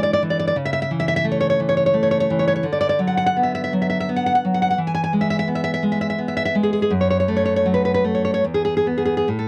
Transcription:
0.00 0.51 D3 soft
0.00 0.21 E3 soft
0.00 0.55 G#3 soft
0.00 0.11 D5 medium
0.13 0.21 D5 medium
0.23 0.56 E3 soft
0.30 0.38 D5 medium
0.39 0.46 D5 medium
0.47 0.55 D5 medium
0.56 2.61 C#3 medium
0.65 0.72 E5 medium
0.73 0.81 E5 medium
0.82 0.90 E5 medium
0.91 1.59 E3 soft
1.00 1.07 E5 medium
1.08 1.15 E5 medium
1.16 1.25 E5 medium
1.24 1.92 A3 soft
1.32 1.39 C#5 medium
1.41 1.49 C#5 medium
1.50 1.59 C#5 medium
1.60 2.29 E3 soft
1.69 1.76 C#5 medium
1.77 1.85 C#5 medium
1.86 1.95 C#5 medium
1.94 2.63 A3 soft
2.03 2.10 C#5 medium
2.11 2.19 C#5 medium
2.20 2.29 C#5 medium
2.30 2.65 E3 soft
2.39 2.46 C#5 medium
2.48 2.54 C#5 medium
2.56 2.64 C#5 medium
2.63 4.72 D3 medium
2.73 2.79 D5 medium
2.81 2.88 D5 medium
2.89 2.99 D5 medium
2.99 3.72 F#3 soft
3.07 3.16 F#5 medium
3.17 3.25 F#5 medium
3.26 3.35 F#5 medium
3.37 4.08 B3 soft
3.43 3.53 E5 medium
3.55 3.63 E5 medium
3.64 3.72 E5 medium
3.73 4.43 F#3 soft
3.82 3.88 E5 medium
3.90 3.99 E5 medium
4.00 4.08 E5 medium
4.09 4.78 B3 soft
4.16 4.25 F#5 medium
4.26 4.34 F#5 medium
4.35 4.43 F#5 medium
4.45 4.78 F#3 soft
4.54 4.61 F#5 medium
4.62 4.69 F#5 medium
4.70 4.78 F#5 medium
4.78 6.88 E3 medium
4.87 4.93 G#5 medium
4.95 5.02 G#5 medium
5.04 5.12 G#5 medium
5.13 5.82 G#3 soft
5.21 5.29 E5 medium
5.30 5.38 E5 medium
5.39 5.48 E5 medium
5.48 6.17 B3 soft
5.55 5.63 E5 medium
5.64 5.72 E5 medium
5.74 5.83 E5 medium
5.83 6.54 G#3 soft
5.92 6.00 E5 medium
6.01 6.09 E5 medium
6.10 6.19 E5 medium
6.18 6.91 B3 soft
6.28 6.35 E5 medium
6.37 6.44 E5 medium
6.45 6.55 E5 medium
6.55 6.91 G#3 soft
6.63 6.72 G#4 medium
6.73 6.81 G#4 medium
6.82 6.91 G#4 medium
6.90 8.38 F#2 medium
7.01 7.09 C#5 medium
7.10 7.19 C#5 medium
7.20 7.29 C#5 medium
7.28 8.03 A3 soft
7.36 7.44 C#5 medium
7.45 7.55 C#5 medium
7.56 7.65 C#5 medium
7.66 8.43 F#3 soft
7.74 7.83 B4 medium
7.85 7.93 B4 medium
7.94 8.03 B4 medium
8.04 8.43 A3 soft
8.15 8.23 C#5 medium
8.25 8.33 C#5 medium
8.34 8.43 C#5 medium
8.44 9.26 E2 soft
8.54 8.64 G#4 medium
8.65 8.74 G#4 medium
8.77 8.86 G#4 medium
8.87 9.25 B3 soft
8.98 9.04 G#4 medium
9.05 9.16 G#4 medium
9.17 9.28 G#4 medium
9.28 9.48 A2 soft
9.39 9.48 A4 soft

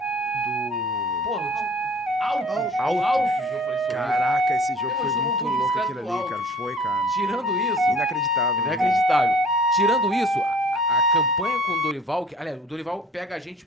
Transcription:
0.00 0.68 G#5 medium
0.70 1.39 A#5 medium
1.38 2.08 G#5 medium
2.06 2.42 F#5 medium
2.41 2.58 D#5 medium
2.56 2.71 F5 medium
2.72 3.40 F#5 medium
3.39 4.07 D#5 medium
4.08 4.74 F#5 medium
4.76 5.43 A#5 medium
5.44 5.87 B5 medium
6.11 6.78 C#6 medium
6.77 7.41 B5 medium
7.42 7.78 A#5 medium
7.77 7.93 F#5 medium
7.95 8.10 G#5 medium
8.12 8.77 A#5 medium
8.78 9.46 F#5 medium
9.45 10.10 A#5 medium
10.10 10.77 G5 medium
10.75 11.42 A#5 loud
11.42 11.91 C#6 medium

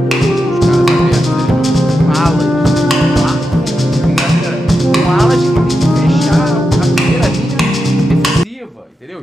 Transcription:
0.00 0.10 C3 medium
0.00 0.20 G3 medium
0.00 0.20 D4 medium
0.00 2.22 G4 medium
0.00 0.20 A#4 medium
0.11 finger snap medium
0.21 0.35 F3 medium
0.21 2.24 F3 medium
0.21 2.24 C4 medium
0.21 2.24 G#4 medium
0.21 0.27 G#4 medium
0.21 muted conga soft
0.21 high conga medium
0.21 shekere medium
0.26 0.49 G4 loud
0.37 shekere soft
0.48 1.23 F4 loud
0.62 0.72 F3 medium
0.62 high conga medium
0.62 low conga loud
0.62 shekere medium
0.73 0.81 C3 medium
0.73 muted conga soft
0.73 shekere medium
0.87 0.93 D#3 medium
0.87 finger snap medium
0.87 shekere soft
0.99 high conga medium
1.12 1.19 C3 medium
1.12 muted conga soft
1.12 low conga loud
1.12 shekere medium
1.23 1.47 D#4 medium
1.23 shekere medium
1.39 shekere soft
1.49 1.57 A#3 medium
1.49 1.73 C4 medium
1.49 muted conga soft
1.49 high conga medium
1.49 low conga medium
1.64 1.74 G#3 medium
1.64 shekere medium
1.74 1.82 C3 medium
1.74 2.01 C4 medium
1.74 high conga medium
1.74 shekere medium
1.89 1.95 D#3 medium
1.89 muted conga soft
1.89 shekere soft
2.00 2.05 D#4 medium
2.00 high conga medium
2.04 4.03 D4 medium
2.14 shekere medium
2.25 2.39 F3 medium
2.25 4.27 A#3 medium
2.25 4.27 F4 medium
2.25 4.27 C5 medium
2.25 4.27 D5 medium
2.25 muted conga soft
2.25 high conga medium
2.25 shekere medium
2.40 shekere soft
2.64 2.75 F3 medium
2.64 high conga medium
2.64 low conga medium
2.64 shekere medium
2.76 2.84 C3 medium
2.76 muted conga soft
2.76 shekere medium
2.91 2.97 D3 medium
2.91 finger snap medium
2.91 shekere soft
3.01 high conga medium
3.16 3.22 C3 medium
3.16 muted conga soft
3.16 low conga loud
3.16 shekere medium
3.27 shekere medium
3.42 shekere soft
3.52 3.60 A#3 medium
3.52 muted conga soft
3.52 high conga medium
3.67 3.77 G#3 medium
3.67 shekere medium
3.78 3.86 C3 medium
3.78 shekere medium
3.92 3.98 D3 medium
3.92 muted conga soft
3.92 shekere soft
4.04 high conga medium
4.18 finger snap medium
4.18 shekere medium
4.29 4.42 F3 medium
4.29 6.30 F3 medium
4.29 6.30 C4 medium
4.29 6.30 G4 medium
4.29 6.30 G#4 medium
4.29 muted conga soft
4.29 high conga medium
4.29 shekere medium
4.43 shekere soft
4.68 4.79 F3 medium
4.68 high conga medium
4.68 low conga medium
4.68 shekere medium
4.79 4.88 C3 medium
4.79 4.85 D4 medium
4.79 muted conga soft
4.79 shekere medium
4.84 5.06 C4 medium
4.94 5.00 D#3 medium
4.94 finger snap medium
4.94 shekere soft
5.04 5.55 F4 loud
5.04 high conga medium
5.19 5.25 C3 medium
5.19 muted conga soft
5.19 low conga medium
5.19 shekere medium
5.30 shekere medium
5.44 shekere soft
5.55 5.64 A#3 medium
5.55 5.62 F4 medium
5.55 muted conga soft
5.55 high conga medium
5.55 low conga loud
5.70 5.80 G#3 medium
5.70 shekere medium
5.81 5.89 C3 medium
5.81 6.08 D#4 medium
5.81 high conga medium
5.81 shekere medium
5.96 6.02 D#3 medium
5.96 muted conga soft
5.96 shekere soft
6.06 6.19 C#4 medium
6.06 high conga medium
6.19 6.83 D4 medium
6.19 shekere medium
6.32 6.45 F3 medium
6.32 8.34 G3 medium
6.32 8.33 D4 medium
6.32 8.43 G4 medium
6.32 8.34 A#4 medium
6.32 muted conga soft
6.32 high conga medium
6.32 shekere medium
6.46 shekere soft
6.71 6.82 F3 medium
6.71 high conga medium
6.71 low conga loud
6.71 shekere medium
6.82 6.91 C3 medium
6.82 muted conga soft
6.82 shekere medium
6.97 7.03 D3 medium
6.97 finger snap medium
6.97 shekere soft
7.08 high conga medium
7.22 7.29 C3 medium
7.22 muted conga soft
7.22 low conga loud
7.22 shekere medium
7.34 shekere medium
7.49 shekere soft
7.59 7.67 A#3 medium
7.59 finger snap medium
7.59 muted conga soft
7.59 high conga medium
7.74 7.84 G3 medium
7.74 shekere medium
7.85 7.93 C3 medium
7.85 shekere medium
7.99 8.05 D3 medium
7.99 muted conga soft
7.99 shekere soft
8.10 high conga medium
8.25 finger snap medium
8.25 shekere medium
8.36 8.43 F3 medium
8.36 8.43 C4 medium
8.36 8.43 F4 medium
8.36 8.43 G#4 medium
8.36 muted conga soft
8.36 high conga medium
8.36 shekere medium

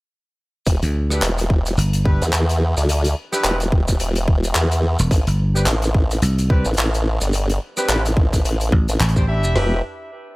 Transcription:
0.66 0.80 E1 loud
0.66 kick loud
0.66 closed hi-hat medium
0.66 maracas medium
0.82 1.20 D2 loud
0.82 closed hi-hat medium
0.82 maracas soft
1.10 1.24 D4 medium
1.10 1.24 E4 medium
1.10 1.24 G4 medium
1.10 1.24 B4 medium
1.10 cross-stick medium
1.10 maracas medium
1.22 1.76 E1 loud
1.22 clap loud
1.22 closed hi-hat loud
1.22 maracas medium
1.38 cross-stick soft
1.38 closed hi-hat medium
1.38 maracas soft
1.50 kick loud
1.66 closed hi-hat medium
1.66 maracas medium
1.78 2.19 G1 loud
1.78 closed hi-hat loud
1.78 maracas medium
1.93 closed hi-hat medium
1.93 maracas soft
2.05 2.23 D4 medium
2.05 2.23 E4 medium
2.05 2.23 G4 medium
2.05 2.23 B4 loud
2.05 kick loud
2.22 2.32 E2 loud
2.22 closed hi-hat medium
2.22 maracas medium
2.33 2.75 E2 medium
2.33 clap loud
2.33 closed hi-hat medium
2.33 maracas medium
2.49 closed hi-hat medium
2.49 maracas soft
2.77 3.15 D2 loud
2.77 cross-stick soft
2.77 closed hi-hat medium
2.77 maracas medium
2.89 closed hi-hat medium
2.89 maracas medium
3.04 closed hi-hat medium
3.04 maracas soft
3.33 3.57 D4 loud
3.33 3.57 E4 medium
3.33 3.57 G4 medium
3.33 3.57 B4 loud
3.33 cross-stick medium
3.33 maracas medium
3.44 3.98 E1 medium
3.44 clap loud
3.44 closed hi-hat medium
3.44 maracas medium
3.60 cross-stick soft
3.60 closed hi-hat medium
3.60 maracas soft
3.72 kick loud
3.88 kick medium
3.88 closed hi-hat medium
3.88 maracas medium
4.00 4.54 E1 loud
4.00 closed hi-hat loud
4.00 maracas medium
4.15 closed hi-hat medium
4.15 maracas soft
4.28 kick loud
4.44 closed hi-hat medium
4.44 maracas medium
4.55 4.97 E2 medium
4.55 clap loud
4.55 closed hi-hat medium
4.55 maracas medium
4.72 closed hi-hat medium
4.72 maracas soft
4.99 5.09 E1 loud
4.99 closed hi-hat medium
4.99 maracas medium
5.11 5.25 A1 loud
5.11 kick loud
5.11 closed hi-hat medium
5.11 maracas medium
5.27 5.65 G1 loud
5.27 closed hi-hat medium
5.27 maracas soft
5.55 5.69 C4 medium
5.55 5.68 D4 medium
5.55 5.68 G4 medium
5.55 5.68 B4 medium
5.55 cross-stick soft
5.55 maracas medium
5.66 6.20 A1 loud
5.66 clap loud
5.66 closed hi-hat loud
5.66 maracas medium
5.82 cross-stick soft
5.82 closed hi-hat medium
5.82 maracas soft
5.94 kick loud
6.11 closed hi-hat medium
6.11 maracas medium
6.22 6.64 C2 loud
6.22 closed hi-hat medium
6.22 maracas medium
6.38 closed hi-hat medium
6.38 maracas soft
6.50 6.68 C4 medium
6.50 6.68 D4 medium
6.50 6.68 G4 medium
6.50 6.68 B4 loud
6.50 kick loud
6.65 6.76 A1 loud
6.65 closed hi-hat soft
6.65 maracas medium
6.74 closed hi-hat soft
6.74 maracas medium
6.77 7.19 A1 loud
6.77 clap loud
6.77 closed hi-hat medium
6.94 closed hi-hat medium
6.94 maracas soft
7.21 7.59 G1 loud
7.21 cross-stick soft
7.21 closed hi-hat medium
7.21 maracas medium
7.33 closed hi-hat medium
7.33 maracas medium
7.50 closed hi-hat medium
7.50 maracas soft
7.77 8.02 C4 loud
7.77 8.02 D4 medium
7.77 8.02 G4 medium
7.77 8.02 B4 loud
7.77 cross-stick soft
7.77 maracas medium
7.88 8.43 A1 loud
7.88 clap loud
7.88 closed hi-hat medium
7.88 maracas medium
8.06 cross-stick soft
8.06 closed hi-hat medium
8.06 maracas soft
8.17 kick loud
8.33 kick medium
8.33 closed hi-hat medium
8.33 maracas medium
8.44 8.70 A1 loud
8.44 closed hi-hat medium
8.44 maracas medium
8.60 closed hi-hat medium
8.60 maracas soft
8.72 8.86 A1 medium
8.72 kick loud
8.89 8.98 A1 loud
8.89 closed hi-hat medium
8.89 maracas medium
9.00 9.54 A1 loud
9.00 clap loud
9.00 closed hi-hat medium
9.00 maracas medium
9.09 closed hi-hat medium
9.16 9.25 C4 medium
9.16 9.25 D4 medium
9.16 9.25 G4 medium
9.16 9.25 C5 medium
9.16 kick medium
9.16 maracas soft
9.28 9.55 D4 medium
9.28 9.55 E4 medium
9.28 9.55 G4 medium
9.28 9.84 E5 loud
9.44 maracas medium
9.56 9.82 E1 loud
9.56 9.78 D4 medium
9.56 9.78 E4 medium
9.56 9.77 G4 medium
9.56 9.77 B4 loud
9.56 snare loud
9.56 floor tom loud
9.56 open hi-hat medium

